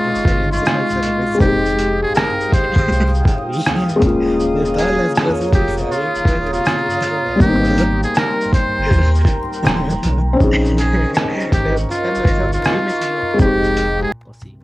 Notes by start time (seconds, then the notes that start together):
Already playing: G#3 C4 C#4 D#4 F4 G#4 D#5 C6 C#6
0.15 G1, shaker
0.25 G1, kick, closed hi-hat, shaker
0.52 F4, shaker
0.65 cross-stick, shaker
0.90 shaker
1.03 closed hi-hat, shaker
1.35 G#3 C4
1.40 F1 D#4 G4 F5 G5 D#6, kick, shaker
1.45 G4
1.65 shaker
1.79 closed hi-hat, shaker
2.03 G#4
2.15 A#4, cross-stick, shaker
2.41 shaker
2.53 C5, kick, closed hi-hat, shaker
2.76 G#1, kick, shaker
2.91 C2, shaker
3.15 shaker
3.25 kick, closed hi-hat, shaker
3.53 shaker
3.65 cross-stick, shaker
3.89 shaker
3.96 G#3 A#3
4.02 D#1 C#4 C#5 A#5, kick, closed hi-hat, shaker
4.07 F4
4.40 shaker
4.65 shaker
4.78 G#4, closed hi-hat, shaker
5.15 cross-stick, shaker
5.41 shaker
5.53 F1 G4, kick, closed hi-hat, shaker
5.77 shaker
5.91 F4, shaker
6.15 D#1, shaker
6.25 D#1, kick, closed hi-hat, shaker
6.53 F4, shaker
6.65 cross-stick, shaker
6.90 shaker
7.02 closed hi-hat, shaker
7.36 G3 A#3
7.40 G#1 B3 G4 A#4 G5 C6, kick, shaker
7.46 C4 D#4
7.65 shaker
7.78 closed hi-hat, shaker
8.03 G#4, shaker
8.15 A#4, cross-stick, shaker
8.41 shaker
8.53 C5, kick, closed hi-hat, shaker
8.78 G1
8.91 D#2, kick, shaker
9.15 shaker
9.25 kick, closed hi-hat, shaker
9.53 shaker
9.65 D#1, cross-stick, shaker
9.90 shaker
10.03 B1, closed hi-hat, shaker
10.33 C4 C#4
10.40 A#1 D#4 G#4 A#4 D#5 C#6, kick, shaker
10.65 shaker
10.78 G#4, closed hi-hat, shaker
11.14 cross-stick, shaker
11.40 shaker
11.52 G#1 G4, kick, closed hi-hat, shaker
11.77 shaker
11.91 F4, shaker
12.15 G1, shaker
12.25 G1, kick, closed hi-hat, shaker
12.53 F4, shaker
12.64 cross-stick, shaker
12.89 shaker
13.02 closed hi-hat, shaker
13.34 G#3 C4
13.39 F1 G#3 D#4 G4 F5 G5 D#6, kick, shaker
13.45 G4
13.64 shaker
13.77 closed hi-hat, shaker
14.02 G#4